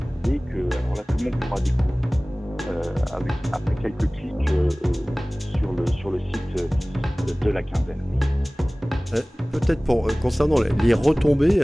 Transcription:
0.00 0.63 E1 loud
0.00 low bongo soft
0.24 kick loud
0.24 shaker medium
0.61 0.93 B1 medium
0.71 cross-stick loud
0.71 shaker medium
0.95 shaker medium
1.09 kick loud
1.09 low bongo medium
1.09 shaker soft
1.18 1.57 E1 medium
1.18 shaker medium
1.33 low bongo soft
1.42 cross-stick loud
1.56 2.01 B1 loud
1.56 shaker medium
1.65 shaker medium
1.79 kick loud
1.89 low bongo soft
2.03 low bongo soft
2.12 4.39 G#1 loud
2.12 kick loud
2.12 shaker medium
2.59 cross-stick loud
2.59 shaker medium
2.83 shaker soft
2.97 kick loud
2.97 shaker soft
3.06 shaker soft
3.20 low bongo soft
3.29 kick medium
3.29 cross-stick loud
3.44 low bongo medium
3.44 shaker medium
3.53 shaker medium
3.67 kick loud
3.67 low bongo medium
3.77 low bongo soft
4.00 kick loud
4.00 shaker medium
4.37 4.69 D2 medium
4.47 cross-stick loud
4.47 shaker medium
4.70 shaker soft
4.84 kick loud
4.84 low bongo medium
4.84 shaker soft
4.93 5.15 G#1 medium
4.93 shaker medium
5.07 low bongo soft
5.16 5.86 G#1 medium
5.16 cross-stick loud
5.31 shaker medium
5.40 shaker medium
5.54 kick loud
5.63 low bongo soft
5.78 low bongo soft
5.87 8.13 F#1 loud
5.87 kick loud
5.87 shaker medium
6.34 cross-stick loud
6.34 shaker medium
6.57 shaker medium
6.71 kick loud
6.71 shaker soft
6.81 shaker medium
6.95 low bongo medium
7.04 kick medium
7.04 cross-stick loud
7.18 low bongo medium
7.18 shaker medium
7.28 shaker medium
7.42 kick loud
7.42 low bongo medium
7.51 low bongo soft
7.75 kick loud
7.75 shaker medium
8.12 8.44 C#2 medium
8.22 cross-stick loud
8.22 shaker medium
8.45 shaker medium
8.59 kick loud
8.59 low bongo medium
8.59 shaker soft
8.68 shaker medium
8.82 low bongo soft
8.92 9.15 F#1 medium
8.92 kick medium
8.92 cross-stick loud
9.06 shaker medium
9.16 shaker medium
9.39 low bongo soft
9.53 low bongo medium
9.53 shaker soft
9.62 11.55 D1 loud
9.62 kick loud
9.62 shaker medium
10.09 cross-stick loud
10.09 shaker medium
10.33 shaker medium
10.56 shaker medium
10.70 low bongo medium
10.79 kick loud
10.79 cross-stick loud
10.94 low bongo medium
10.94 shaker medium
11.03 shaker medium
11.17 kick medium
11.17 low bongo medium
11.26 low bongo soft
11.50 kick loud
11.50 shaker medium

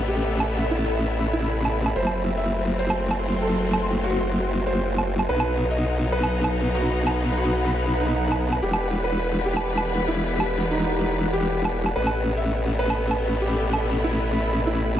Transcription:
0.00 1.94 A1 medium
0.00 1.92 C3 medium
0.00 1.92 A3 medium
0.00 1.92 B3 medium
0.00 3.29 A4 medium
0.00 3.29 E5 medium
0.00 2.76 B5 medium
0.08 0.63 G4 medium
0.40 low woodblock medium
0.71 1.26 E4 medium
1.33 1.88 E4 medium
1.65 low woodblock medium
1.86 low woodblock medium
1.96 5.27 F#1 medium
1.96 5.26 F#3 medium
1.96 5.26 A3 medium
1.96 5.26 C4 medium
1.96 6.63 F#4 medium
1.96 2.32 C5 medium
2.07 5.29 C6 medium
2.07 low woodblock medium
2.37 2.74 E5 medium
2.79 3.34 C5 medium
2.90 low woodblock medium
3.06 12.85 F#5 medium
3.11 low woodblock medium
3.42 3.96 A4 medium
3.73 low woodblock medium
4.04 4.59 F#4 medium
4.67 5.21 C5 medium
4.98 low woodblock medium
5.19 low woodblock medium
5.29 8.60 B1 medium
5.29 8.59 F#3 medium
5.29 8.59 B3 medium
5.29 8.59 D#4 medium
5.29 13.30 B4 medium
5.29 5.65 B4 loud
5.40 low woodblock medium
5.71 6.07 D#5 medium
5.92 9.52 B5 medium
6.12 6.67 B4 medium
6.23 low woodblock medium
6.44 low woodblock medium
6.75 7.30 F#4 medium
7.07 low woodblock medium
7.37 7.92 F#4 medium
8.00 8.55 D#4 medium
8.32 low woodblock medium
8.53 low woodblock medium
8.62 11.94 E1 medium
8.62 11.92 E3 medium
8.62 11.92 B3 medium
8.62 13.13 G4 medium
8.62 11.92 G4 medium
8.62 8.99 G4 medium
8.62 11.92 B4 medium
8.73 low woodblock medium
9.04 9.40 B4 medium
9.46 10.00 G4 medium
9.57 low woodblock medium
9.78 low woodblock medium
10.08 10.63 E4 medium
10.40 low woodblock medium
10.71 11.25 D#4 medium
11.33 11.88 G4 medium
11.65 low woodblock medium
11.86 low woodblock medium
11.96 15.00 A1 medium
11.96 15.00 B2 medium
11.96 15.00 A3 medium
11.96 15.00 B3 medium
11.96 15.00 A4 medium
11.96 12.32 B4 medium
12.07 low woodblock medium
12.22 15.00 B5 medium
12.37 12.73 E5 medium
12.79 13.34 B4 medium
12.79 15.00 E5 medium
12.90 low woodblock medium
13.11 low woodblock medium
13.42 13.96 G4 medium
13.73 low woodblock medium
14.04 14.59 E4 medium
14.67 15.00 E4 medium

